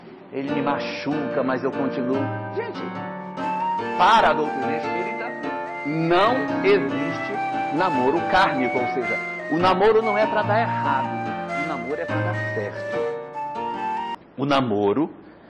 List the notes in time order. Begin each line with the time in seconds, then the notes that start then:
0.47 G2 F3 A#3 D4
1.11 F3 A#3 D4
1.31 D3
1.72 F3 A#3 D4
2.13 A2 G3 C4 D#4
2.75 F#3 C4
2.95 D3
3.37 F#3 C4 D#4
3.41 A5
3.60 A#5
3.77 G3 A#3 F4 A4
3.83 A5
4.05 A#5
4.20 A#3 F4 A4
4.43 G5
4.62 D3 A#3 F4 A4
4.83 A#3 F4 A4 F5
5.27 D#5
5.43 D3 C4 F4 A4
5.49 D5
5.69 F5
6.09 D#5
6.26 C#3 F3 B3 D#4
6.48 F3 B3 D#4 C#5
6.89 E3 A3 D4 E5
7.10 C3
7.34 G5
7.52 E3 A3 D4
7.77 A5
7.93 G2 E3 A3 D4
8.16 E3 A3 D4 G5
8.58 F#5
8.76 F3 A3 D#4 F#4
9.00 F5
9.39 D#5
9.59 C3 A3 D#4 F#4
10.02 F#5
10.21 F3 A3 D4 A#5
10.42 A#2 A5
10.66 A#5
10.84 F3 A3 D4
11.05 G5
11.25 F2 F3 A3 D4
11.48 F5
11.90 D5
12.08 A2 G3 C4 D#4 C5
12.33 D#5
12.73 D5
12.92 D3 C4 F#4 A#4
13.34 A5
13.55 A#3 F4 A4 A#5
13.74 G3 A5
13.97 A#5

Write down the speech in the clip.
ele me machuca, mas eu continuo. Gente, para a doutrina espírita, não existe namoro kármico, ou seja, o namoro não é para dar errado, o namoro é para dar certo. O namoro